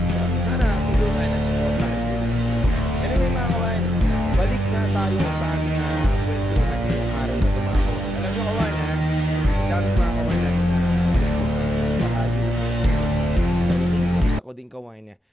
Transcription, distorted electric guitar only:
0.00 0.60 F2 loud
0.61 0.92 D2 loud
0.93 1.78 D2 loud
1.78 2.63 A#2 loud
2.64 3.15 D2 loud
3.16 4.00 F2 loud
4.01 4.33 D2 loud
4.34 5.18 G2 loud
5.19 6.03 D#3 loud
6.04 6.55 G2 loud
6.57 7.40 A#2 loud
7.41 7.72 G2 loud
7.74 8.58 G2 loud
8.58 9.43 D#3 loud
9.44 9.95 G2 loud
9.97 10.28 A#2 loud
10.29 11.13 F2 loud
11.15 11.99 D2 loud
11.99 12.83 A#2 loud
12.84 13.35 D2 loud
13.37 14.20 F2 loud
14.21 14.39 D2 loud

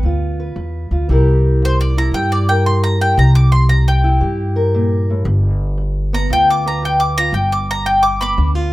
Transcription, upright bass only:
0.03 0.52 D2 medium
0.56 0.87 E2 medium
0.91 1.07 D2 medium
1.09 2.09 C2 medium
2.12 3.12 G2 medium
3.17 4.17 C2 loud
4.21 5.21 G2 medium
5.25 6.25 G1 loud
6.30 7.30 D2 medium
7.32 8.33 G1 medium
8.38 8.72 D2 medium

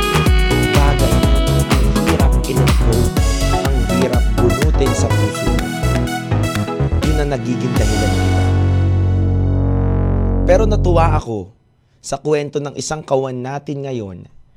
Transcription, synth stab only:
0.50 0.86 B3 medium
0.50 0.86 D#4 medium
0.50 0.87 G#4 medium
1.23 1.47 G#3 medium
1.23 1.47 B3 medium
1.23 1.47 C#4 medium
1.23 1.47 E4 medium
1.23 1.47 B4 medium
1.71 1.83 G#3 medium
1.71 1.83 B3 medium
1.71 1.83 C#4 medium
1.71 1.83 E4 medium
1.71 1.84 B4 loud
1.95 2.20 G#3 loud
1.95 2.20 B3 medium
1.95 2.20 C#4 medium
1.95 2.20 E4 medium
1.95 2.20 G#4 loud
2.20 2.97 D#4 loud
2.20 2.97 F#4 medium
2.20 2.97 B4 loud
3.16 3.34 C#4 medium
3.16 3.35 F#4 medium
3.16 3.35 A4 medium
3.16 3.35 E5 medium
3.53 3.77 C#4 medium
3.53 3.77 F#4 medium
3.53 3.77 A4 medium
3.53 3.77 E5 medium
4.01 4.19 C#4 medium
4.01 4.19 F#4 medium
4.01 4.19 A4 medium
4.01 4.19 E5 medium
4.37 4.55 C#4 medium
4.37 4.56 F#4 medium
4.37 4.56 A4 medium
4.37 4.56 E5 medium
4.74 4.86 C#4 medium
4.74 4.86 F#4 medium
4.74 4.86 A4 medium
4.74 4.85 E5 medium
4.86 5.34 B3 medium
4.86 5.34 E4 medium
4.86 5.35 G#4 medium
4.86 5.35 E5 medium
5.46 5.70 B3 medium
5.46 5.70 E4 medium
5.46 5.71 G#4 medium
5.46 5.71 E5 medium
5.95 6.13 B3 medium
5.95 6.13 E4 medium
5.95 6.13 G#4 medium
5.95 6.13 E5 medium
6.31 6.49 B3 medium
6.31 6.49 E4 medium
6.31 6.49 G#4 medium
6.31 6.49 D#5 medium
6.67 6.85 B3 medium
6.67 6.85 E4 medium
6.67 6.85 G#4 medium
6.67 6.86 E5 medium
7.02 7.16 C#4 medium
7.02 7.17 F#4 medium
7.02 7.18 A4 medium
7.06 7.18 E5 medium
7.74 11.16 C#4 medium
7.74 11.17 F#4 medium
7.74 11.18 A4 medium
7.78 11.20 E5 loud

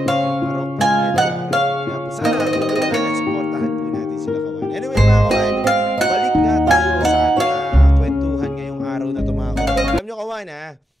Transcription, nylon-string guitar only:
0.00 2.17 C#3 medium
0.06 0.41 C5 medium
0.42 0.77 F4 soft
0.78 1.13 G#3 medium
1.14 1.49 F3 medium
1.51 1.85 G#4 medium
1.87 2.20 F4 medium
2.21 4.93 D#3 medium
2.56 2.90 G4 medium
2.92 3.26 A#4 medium
3.27 3.60 G4 medium
3.60 3.94 A#3 medium
3.93 4.27 G4 medium
4.28 4.61 A#4 medium
4.62 4.95 G4 medium
4.95 5.64 G#3 medium
5.31 5.65 F#4 medium
5.66 5.99 G#3 medium
6.01 6.34 F#4 medium
6.34 6.68 D#4 medium
6.70 7.03 F#3 medium
7.03 7.37 D#4 medium
7.38 7.72 F#4 medium
7.72 9.99 C#3 medium
8.07 8.43 C#4 medium
8.43 8.79 G#4 medium
8.80 9.16 C#4 soft
9.17 9.54 G#3 soft
9.56 9.93 C#4 soft
9.93 9.99 F4 medium

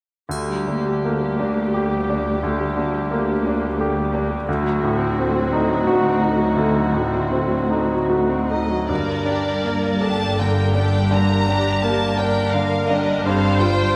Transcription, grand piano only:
0.29 2.40 D2 soft
0.68 1.25 D3 soft
1.04 1.61 A#3 soft
1.40 1.96 D4 soft
1.74 2.31 G4 soft
2.10 2.65 D4 soft
2.43 4.43 D2 soft
2.77 3.32 D3 soft
3.11 3.66 A#3 soft
3.47 4.00 D4 soft
3.81 4.34 G4 soft
4.14 4.48 D4 soft
4.49 6.55 D2 soft
4.83 5.39 A2 soft
5.19 5.74 C4 soft
5.53 6.08 D#4 soft
5.87 6.44 F#4 soft
6.21 6.79 D#4 soft
6.57 8.85 D2 soft
6.93 7.54 A2 soft
7.31 7.93 C4 soft
7.70 8.34 D#4 soft
8.09 8.74 F#4 soft
8.51 8.90 D#4 soft
8.89 11.07 G2 soft
9.26 9.86 D4 soft
9.64 10.24 A#3 soft
10.01 10.60 D4 soft
10.39 10.97 D3 soft
10.75 11.33 D4 soft
11.11 11.69 D3 soft
11.49 12.06 D4 soft
11.83 12.40 A#3 soft
12.19 12.76 D4 soft
12.54 13.11 D3 soft
12.90 13.26 D4 soft
13.26 13.95 G2 soft
13.61 13.95 F4 soft

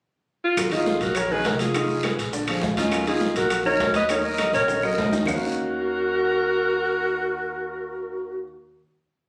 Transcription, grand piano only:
0.58 0.70 F#3 medium
0.58 0.70 F#4 medium
0.58 0.70 A#4 medium
0.72 0.96 D#3 medium
0.72 0.96 D#4 medium
0.72 0.96 D#5 medium
1.02 1.26 F#3 medium
1.02 1.26 F#4 medium
1.02 1.26 A#4 medium
1.31 1.43 D#3 medium
1.31 1.43 D#4 medium
1.31 1.44 D#5 medium
1.46 1.70 F#3 medium
1.46 1.70 F#4 medium
1.46 1.70 A#4 medium
1.75 1.99 D#3 medium
1.75 1.99 D#4 medium
1.75 2.00 D#5 medium
2.05 2.29 G#3 medium
2.05 2.29 G#4 medium
2.05 2.29 B4 medium
2.33 2.45 D3 medium
2.33 2.46 D4 medium
2.33 2.45 D5 medium
2.49 2.73 F3 medium
2.49 2.73 F4 medium
2.49 2.73 G#4 medium
2.78 2.90 D#3 medium
2.78 2.90 D#4 medium
2.78 2.90 D#5 medium
2.92 3.04 F#3 medium
2.92 3.05 F#4 medium
2.92 3.05 A#4 medium
3.07 3.31 D#3 medium
3.07 3.31 D#4 medium
3.07 3.31 D#5 medium
3.37 3.61 F#3 medium
3.37 3.61 F#4 medium
3.37 3.61 A#4 medium
3.65 3.78 D#3 medium
3.65 3.78 D#4 medium
3.65 3.78 D#5 medium
3.81 4.05 F#3 medium
3.81 4.05 F#4 medium
3.81 4.05 A#4 medium
4.10 4.34 D#3 medium
4.10 4.34 D#4 medium
4.10 4.35 D#5 medium
4.39 4.63 F#3 medium
4.39 4.64 F#4 medium
4.39 4.64 A#4 medium
4.70 4.81 D#3 medium
4.70 4.82 D#4 medium
4.70 4.82 D#5 medium
4.84 5.08 F#3 medium
4.84 5.08 F#4 medium
4.84 5.08 A#4 medium
5.13 5.25 D#3 medium
5.13 5.25 D#4 medium
5.13 5.25 D#5 medium
5.27 8.43 D#3 medium
5.27 8.43 A#3 medium
5.27 8.43 C#4 medium
5.27 8.43 D#4 medium
5.27 8.44 F#4 medium
5.27 8.44 F5 medium

